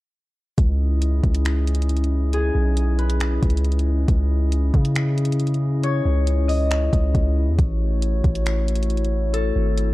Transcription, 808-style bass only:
0.58 C#2
1.23 C#2
2.55 B1
3.42 C#2
4.08 C#2
4.74 C#3
6.05 C#2
6.93 C#2
7.15 C#2
7.48 E2
7.59 A1
8.24 A1
9.56 G#1

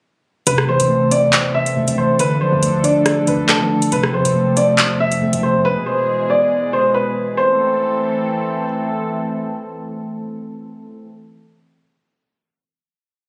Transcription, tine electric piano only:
0.47 C3
0.69 E3
0.89 A3
1.12 C4
1.33 C5
1.54 C4
1.76 A3
1.98 E3
2.19 D3
2.41 F3
2.63 A3
2.84 D4
3.06 D5
3.27 D4
3.48 A3
3.71 F3
3.92 C3
4.14 F3
4.35 A3
4.57 C4
4.79 C5
5.00 C4
5.22 A3
5.43 F3

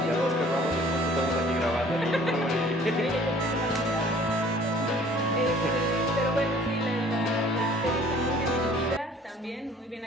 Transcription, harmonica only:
0.00 E5
0.14 B4
0.28 D5
0.43 E5
3.39 E5
3.54 B4
3.70 E5
3.84 E5
4.00 B4
4.14 E5
4.29 E5
4.43 B4
4.59 E5
4.75 E5
4.88 B4
5.03 E5
5.17 C#5
7.56 B5
7.84 A#5
8.00 A5
8.15 G5
8.30 A5
8.44 G5
8.58 E5
8.73 D5
8.89 E5

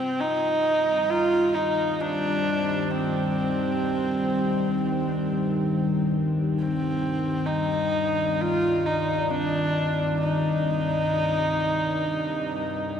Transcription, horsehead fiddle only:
Already playing: C4
0.20 D#4
1.10 F4
1.55 D#4
2.01 D4
2.91 C4
6.59 C4
7.46 D#4
8.41 F4
8.86 D#4
9.30 D4
10.20 D#4

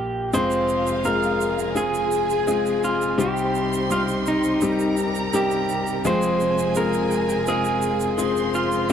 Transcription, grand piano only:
Already playing: A#1 A#2 A#3 D4 F4 A#4
0.33 F1 F2 G#3 C4 F4 G#4
1.05 G#3 C4 F4 G#4
1.75 G#3 C4 F4 G#4
2.47 G#3 C4 F4 G#4
3.18 C2 C3 G3 C4 D#4 G4
3.90 G3 C4 D#4 G4
4.62 G3 C4 D#4 G4
5.33 G3 C4 D#4 G4
6.05 F1 F2 G#3 C4 F4 G#4
6.76 G#3 C4 F4 G#4
7.48 G#3 C4 F4 A#4
8.18 G#3 C4 F4 G#4
8.89 C4

